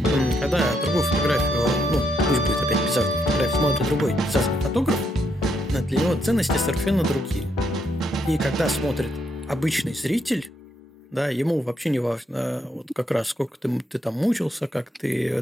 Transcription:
<<
  \new Staff \with { instrumentName = "Tonewheel organ" } { \time 4/4 \key d \major \tempo 4 = 111 a'16 fis'8. cis''8 d''2~ d''8~ | d''2. r4 | r1 | r1 |
r1 | r1 | }
  \new Staff \with { instrumentName = "Reed electric piano" } { \time 4/4 \key d \major << { r1 | r2 r8 a''8 fis''8 e''8 | r1 | r2. r16 <b' g''>16 <g' e''>16 <d' b'>16~ |
<d' b'>16 r2. r8. | r1 | } \\ { <fis a d' fis' a'>8. r16 <fis a d' e' fis' a'>8. r16 <fis a d' fis' a'>8 <fis a d' fis' a'>8 <fis a d' fis' a'>8. r16 | <fis a d' fis' g' a'>8. r16 <fis a d' fis' a'>8. r16 <fis a d' fis' a'>8 <fis a d' fis' a'>8 <fis a d' fis' a'>8. r16 | <fis a cis' fis' gis' a'>8. r16 <fis a cis' fis' g' a'>8. r16 <fis a cis' fis' a'>8. r16 <fis a cis' fis' a'>8. r16 | <g b e' g' bes' b'>8. r16 <g b e' fis' g' b'>8. r16 <g b e' g' b'>8. r4 r16 |
<a d' fis' a'>1~ | <a d' fis' a'>1 | } >> }
  \new Staff \with { instrumentName = "Fingered electric bass" } { \clef bass \time 4/4 \key d \major d,8 r16 d,8 r16 fis,16 e,8. d,8 cis,8 ees,8 | d,8 r16 d,8 r16 fis,16 e,16 d,8 r16 cis,16 b,,16 r16 g,,8 | fis,,8 r16 fis,,8 r16 a,,16 g,,8. fis,,8 e,,8 f,,8 | e,8 r16 e,8 r16 g,16 fis,8. e,8 d,8 cis,8 |
d,1~ | d,1 | }
  \new DrumStaff \with { instrumentName = "Drums" } \drummode { \time 4/4 <bd cymr sn>8 <bd cymr>8 <cymr sn>16 cymr16 cymr8 <bd cymr sn>16 sn16 <bd cymr>8 <cymr sn>8 <bd cymr>8 | <bd cymr sn>8 <bd cymr>8 <cymr sn>16 cymr16 cymr8 <bd cymr sn>8 <bd cymr>8 \tuplet 3/2 { sn8 toml8 sn8 } | <hh bd sn>8 <hh bd>8 <hh sn>16 hh16 <hh bd>8 <hh bd sn>16 sn16 <hh bd>8 <hh sn>8 hh8 | <hh bd sn>8 <hh bd>8 <hh sn>8 <hh bd>8 <bd sn>16 sn8 sn16 sn8 sn16 sn16 |
<cymc sn>4 r4 r4 r4 | r4 r4 r4 r4 | }
>>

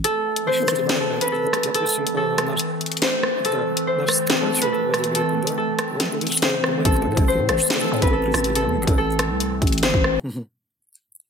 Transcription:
<<
  \new Staff \with { instrumentName = "Harp" } { \time 4/4 \key a \minor \tempo 4 = 141 a'4 c''4~ c''16 a'8 b'16 a'4 | a'4 a'2 c''4 | a'4 c''4~ c''16 a'8 b'16 a'4 | a'4 a'2 c''4 |
a'4 c''4~ c''16 a'8 b'16 a'4 | a'4 a'2 c''4 | }
  \new Staff \with { instrumentName = "Analog synth pad" } { \time 4/4 \key a \minor <e a c'>1~ | <e a c'>1~ | <e a c'>1~ | <e a c'>1~ |
<e a c'>1~ | <e a c'>1 | }
  \new Staff \with { instrumentName = "808-style bass" } { \clef bass \time 4/4 \key a \minor r1 | r1 | r1 | r1 |
a,,8 a,16 a,,8 a,16 a,,16 r8. a,16 a,,8. a,,8~ | a,,16 e,16 a,,16 a,,4 c,8. a,,8 g,,16 a,,8. | }
  \new DrumStaff \with { instrumentName = "Drums" } \drummode { \time 4/4 hh8. hh16 r8 <hh ss>8 <hh sn>8. hh16 r8 <hh ss>16 hh16 | hh8. hh16 r8 <hh ss>8 hh8 hh32 hh32 hh32 hh32 <hh sn>8 ss8 | hh8. hh16 r8 <hh ss>8 <hh sn>8. hh16 r8 <hh ss>16 hh16 | hh8. hh16 r8 <hh ss>8 <hh sn>8 hh32 hh32 hh32 hh32 <hh sn>8 ss8 |
<hh bd>8. <hh bd>16 r8 <hh ss>8 <hh sn>8. <hh bd>16 r8 <hh ss>16 hh16 | hh8. <hh bd>16 r8 <hh ss>8 hh8 <hh bd>32 hh32 hh32 hh32 <hh sn>16 bd16 ss8 | }
>>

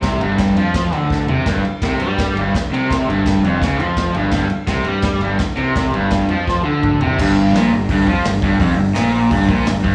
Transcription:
<<
  \new Staff \with { instrumentName = "Overdriven electric guitar" } { \clef bass \time 4/4 \key f \lydian \tempo 4 = 168 c8 g,4 f4 d4 c8 | g,8 r8 c8 g4 g,8 r8 c8~ | c8 g,4 f,8 cis8 f4 g,8 | g,8 r8 c8 g4 g,8 r8 c8~ |
c8 g,4 f4 d4 c8 | g,4 bes,8 g,8 g,8 f8 g,8 g,8 | f,8 g,8 bes,4 g,8 bes,8 g,8 g,8 | }
  \new Staff \with { instrumentName = "Picked electric bass" } { \clef bass \time 4/4 \key f \lydian c,8 g,,4 f,4 d,4 c,8 | g,,8 r8 c,8 g,4 g,,8 r8 c,8~ | c,8 g,,4 f,,8 cis,8 f,4 g,,8 | g,,8 r8 c,8 g,4 g,,8 r8 c,8~ |
c,8 g,,4 f,4 d,4 c,8 | g,,4 bes,,8 g,,8 g,,8 f,8 g,,8 g,,8 | f,,8 g,,8 bes,,4 g,,8 bes,,8 g,,8 g,,8 | }
  \new DrumStaff \with { instrumentName = "Drums" } \drummode { \time 4/4 <bd cymr sn>8 cymr8 <bd cymr sn>8 cymr8 <bd cymr sn>8 cymr8 <bd sn>8 tomfh8 | <bd cymr sn>8 cymr8 <bd cymr sn>8 cymr8 <bd cymr sn>8 cymr8 <bd cymr sn>8 cymr8 | <bd cymr sn>8 cymr8 <bd cymr sn>8 cymr8 <bd cymr sn>8 cymr8 <bd cymr sn>8 cymr8 | <bd cymr sn>8 cymr8 <bd cymr sn>8 cymr8 <bd cymr sn>8 cymr8 <bd cymr sn>8 cymr8 |
<bd cymr sn>8 cymr8 <bd cymr sn>8 cymr8 <bd sn>4 <bd toml>8 tomfh8 | <cymc bd>4 <hho sn>4 <hho bd>8 bd8 <hho sn>8 bd8 | <hho bd>4 <hho sn>4 <hho bd>8 bd8 <hho sn>8 bd8 | }
>>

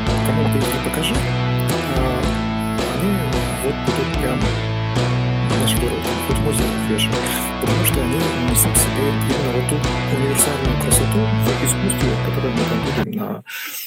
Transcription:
<<
  \new Staff \with { instrumentName = "Transistor combo organ" } { \time 4/4 \key a \major \tempo 4 = 110 <e' a' e''>1~ | <e' a' e''>1 | <e' a' cis''>1~ | <e' a' cis''>1 |
<e' a' cis''>1~ | <e' a' cis''>1 | }
  \new Staff \with { instrumentName = "Distorted electric guitar" } { \clef bass \time 4/4 \key a \major <a, a>4 <b, b>4 <b, b>4 <e e'>8 <d d'>8 | <a, a>4 <b, b>4 <b, b>4 <e e'>8 <d d'>8 | <a, a>4 <b, b>4 <a, a>8 <e e'>4 <a, a>8 | <a, a>4 <b, b>4 <a, a>8 <e e'>4 <a, a>8 |
<a, a>4 <b, b>4 <b, b>4 <e e'>8 <d d'>8 | <a, a>4 <b, b>4 <b, b>4 <e e'>8 <d d'>8 | }
  \new Staff \with { instrumentName = "Fingered electric bass" } { \clef bass \time 4/4 \key a \major a,,4 b,,4 b,,4 e,8 d,8 | a,,4 b,,4 b,,4 e,8 d,8 | a,,4 b,,4 a,,8 e,4 a,,8 | a,,4 b,,4 a,,8 e,4 a,,8 |
a,,4 b,,4 b,,4 e,8 d,8 | a,,4 b,,4 b,,4 e,8 d,8 | }
  \new DrumStaff \with { instrumentName = "Drums" } \drummode { \time 4/4 <cymc bd sn>4 <cymc sn>4 <cymc bd sn>4 <cymc sn>8 bd8 | <cymc bd sn>4 <cymc sn>4 <cymc bd sn>4 <cymc sn>8 bd8 | <cymc bd sn>4 <cymc sn>4 <cymc sn>8 bd8 <cymc sn>8 bd8 | <cymc bd sn>4 <cymc sn>4 <cymc sn>8 bd8 <cymc sn>8 bd8 |
<cymc bd sn>4 <cymc sn>4 <cymc bd sn>4 <cymc sn>8 bd8 | <cymc bd sn>4 <cymc sn>4 <cymc bd sn>4 <cymc sn>8 sn16 tomfh16 | }
>>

